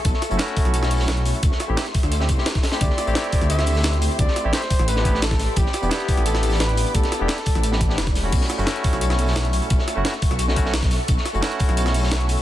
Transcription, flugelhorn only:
\new Staff \with { instrumentName = "Flugelhorn" } { \time 4/4 \key a \lydian \tempo 4 = 174 a'2. r4 | r1 | d''2 e''4. r8 | d''4 c''4 b'4 a'4 |
g'2 a'4 b'4 | a'2. r4 | r1 | r1 |
r1 | }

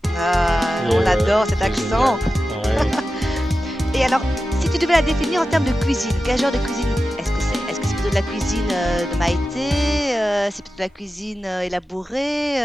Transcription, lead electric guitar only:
\new Staff \with { instrumentName = "Lead electric guitar" } { \time 4/4 \key c \minor \tempo 4 = 104 aes'4~ aes'16 r16 aes'4~ aes'16 r16 aes'4~ | aes'16 r16 g'8. r16 ees'8. r16 ees'4~ ees'16 r16 | bes'4~ bes'16 r16 bes'4~ bes'16 r16 bes'4~ | bes'16 r16 aes'8. r16 g'8. r16 ees'4~ ees'16 r16 |
ees'16 r8 ees'8 r2 r8. | }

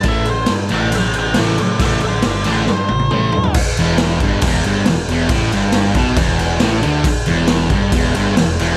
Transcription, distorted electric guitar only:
\new Staff \with { instrumentName = "Distorted electric guitar" } { \clef bass \time 4/4 \key e \minor \tempo 4 = 137 <a, e a>8 r4 <a, e a>8 r4 <a, e a>8 r8 | <a, e a>8 r4 <a, e a>8 r4 <a, e a>8 r8 | r8 e,4 g,8 e,8 g,8 e,8 e,8 | a,8 g,4 b,8 e,4 a,8 d8 |
r8 e,4 g,8 e,8 g,8 e,8 e,8 | }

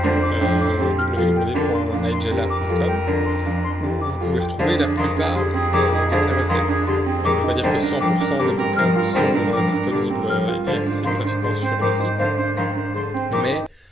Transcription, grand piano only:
\new Staff \with { instrumentName = "Grand piano" } { \time 4/4 \key g \dorian \tempo 4 = 158 d'8 r8 d'8 r8 c'8 r8 f'8 r8 | d'8 r8 d'8 r8 c'8 r8 f'8 r8 | d'8 r8 d'8 r8 c'8 r8 f'8 r8 | \key f \dorian r8 d'8 r8 d'8 r8 c'8 r8 ees'8 |
r8 d'8 r8 d'8 r8 c'8 r8 ees'8 | r8 d'8 r8 d'8 r8 c'8 r8 f'8 | r8 d'8 r8 d'8 r8 c'8 r8 f'8 | r8 d'8 r8 d'8 r8 c'8 r8 ees'8 |
r8 d'8 r8 d'8 r8 c'8 r8 ees'8 | }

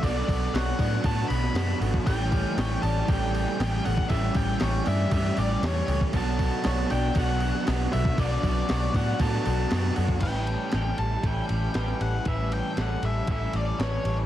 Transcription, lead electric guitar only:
\new Staff \with { instrumentName = "Lead electric guitar" } { \time 4/4 \key a \mixolydian \tempo 4 = 118 d''4 fis''4 a''8 b''4 r8 | g''4. a''8 g''4. fis''8 | e''8 g''4 e''8 e''8 d''8 cis''8. r16 | a''4. g''8 fis''4 r8 e''8 |
d''4. fis''8 a''4. r8 | g''4. a''8 g''4. fis''8 | e''8 g''8 fis''8 e''8 e''8 d''8 cis''8. r16 | }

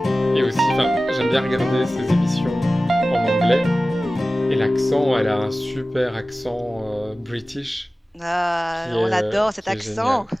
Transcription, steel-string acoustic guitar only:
\new Staff \with { instrumentName = "Steel-string acoustic guitar" } { \time 4/4 \key c \minor \tempo 4 = 117 <c g c' ees' g'>8. <c' ees' g'>16 <c g c' ees' g'>8 <g c' ees' g'>16 <c' ees' g'>8 <c' ees' g'>16 <g c' ees' g'>8 <c g c' ees' g'>8 <g c' ees' g'>16 <c' ees' g'>16 | <bes, d f bes d' bes'>8. <f bes d' bes'>16 <bes, d f bes d' bes'>8 <f bes d' bes'>16 <f bes d' bes'>8 <f bes d' bes'>16 <f bes d' bes'>8 <bes, d f bes d' bes'>8 <f bes d' bes'>16 <f bes d' bes'>16 | <c g c' ees' g'>1~ | <c g c' ees' g'>1 | }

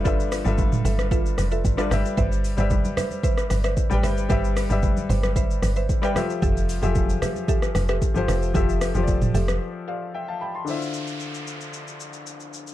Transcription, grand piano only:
\new Staff \with { instrumentName = "Grand piano" } { \time 4/4 \key d \dorian \tempo 4 = 113 << { r1 | r1 | r1 | r1 |
r2 r8 <d'' f''>8 <e'' g''>16 <f'' a''>16 <g'' b''>16 <a'' c'''>16~ | <a'' c'''>16 r2. r8. | } \\ { <g d' f' a' b' e''>8 r16 <g d' f' a' b' e''>4. r4 <g d' f' a' b' d''>16 <g g' b' d'' e''>8~ | <g g' b' d'' e''>8 r16 <g g' b' d'' e''>4. r4 <g g' b' d'' g''>8 r16 | <g g' b' d'' e''>8 r16 <g g' b' d'' e''>4. r4 <g g' b' d'' g''>16 <f f' g' a' e''>8~ | <f f' g' a' e''>8 r16 <f f' g' gis' a' e''>4. r4 <f f' g' a' c''>8 r16 |
<f f' g' a' e''>8 r16 <f f' g' a' c'' d''>4. r4. r16 | <d d' e' f' c'' e''>1 | } >> }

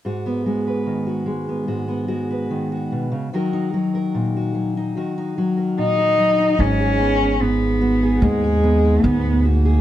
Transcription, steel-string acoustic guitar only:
\new Staff \with { instrumentName = "Steel-string acoustic guitar" } { \time 4/4 \key gis \minor \tempo 4 = 73 << { fis'16 b16 fis'16 b'8 fis'8 b16 fis'16 b16 fis'16 b'8 fis'8. | <fis dis' fis' ais'>16 dis'16 fis'16 ais'8 fis'8 dis'16 fis'16 dis'16 fis'16 ais'8 fis'8 dis'16 | dis'16 gis'8 dis'8. fis'16 gis'16 dis'16 gis'8 dis'8. fis'16 gis'16 | } \\ { gis,8 gis8 dis8 gis8 gis,8 gis8 dis8 b,16 cis16 | dis8 fis8 ais,8 fis8 dis8 fis8 ais,8 fis8 | gis,8 b8 gis,8 b8 gis,8 b8 gis,4 | } >> }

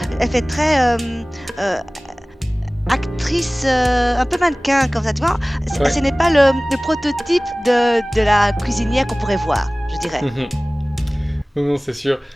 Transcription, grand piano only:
\new Staff \with { instrumentName = "Grand piano" } { \time 6/8 \key ees \major \tempo 4. = 42 <f bes d' ees' g'>2. | <f aes c' d' g'>2. | <f bes d' ees' g'>2. | <f g aes c' d'>2. | }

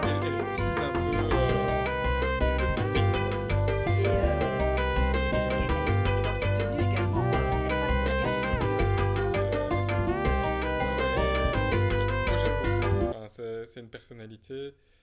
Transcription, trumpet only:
\new Staff \with { instrumentName = "Trumpet" } { \time 4/4 \key c \minor \tempo 4 = 164 d'8 f'8 g'8 f'4. f'8 g'8~ | g'4 b'4 c''8 b'8 c''8 g'8~ | g'4. r4. f'8 g'8~ | g'4 b'4 c''8 c''8 c''8 g'8~ |
g'4. r4. f'8 g'8~ | g'4 b'4 c''8 b'8 c''8 g'8~ | g'4. r4. f'8 g'8~ | g'4 b'4 c''8 d''4 c''8 |
b'8 b'8 c''8 b'2 r8 | }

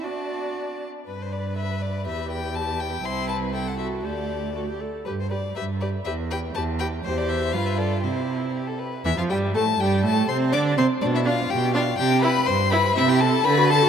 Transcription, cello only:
\new Staff \with { instrumentName = "Cello" } { \clef bass \time 2/4 \key g \major \tempo 4 = 122 fis'4. r8 | g,2 | e,2 | c,2 |
d,4. r8 | g,4 g,4 | e,4 e,4 | \key c \major e,4 g,4 |
c4. r8 | e,16 f,16 g,8 a,8 g,8 | a,8 c8 d8 c8 | b,4 b,4 |
c4 g,4 | \key a \dorian c4 d4 | }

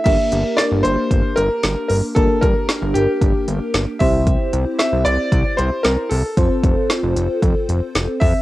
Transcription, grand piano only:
\new Staff \with { instrumentName = "Grand piano" } { \time 4/4 \key g \dorian \tempo 4 = 114 e''4 d''8 c''4 bes'4 bes'8 | a'8 bes'4 g'2 e''8~ | e''8 r8 e''8 d''4 c''8 bes'8 a'8~ | a'4 r2 r8 e''8 | }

